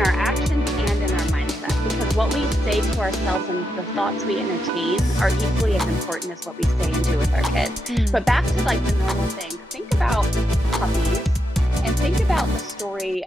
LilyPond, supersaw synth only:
\new Staff \with { instrumentName = "Supersaw synth" } { \time 4/4 \key b \minor \tempo 4 = 146 <a d' fis' b' d''>4.~ <a d' fis' b' d''>16 <a d' fis' b' d''>8. <a d' fis' b' e''>4 r8 | <a e' g' b' d''>4.~ <a e' g' b' d''>16 <a e' g' b' d''>8. <a e' g' b' e''>4. | r1 | <a d' fis' b' d''>4.~ <a d' fis' b' d''>16 <a d' fis' b' d''>8. r4. |
<a d' fis' b' d''>4.~ <a d' fis' b' d''>16 <a d' fis' b' d''>8. r4. | <a e' g' b' d''>4.~ <a e' g' b' d''>16 <a e' g' b' d''>8. r4. | <a e' g' b' d''>4.~ <a e' g' b' d''>16 <a e' g' b' d''>8. <a e' g' b' e''>16 <a e' g' b' e''>16 r4 | <a d' fis' b' d''>4.~ <a d' fis' b' d''>16 <a d' fis' b' d''>8. r4. | }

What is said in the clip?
our actions and in our mindset because what we say to ourselves and the thoughts we entertain are equally as important as what we say and do with our kids. Mm. But back to like the normal thing, think about puppies and think about the story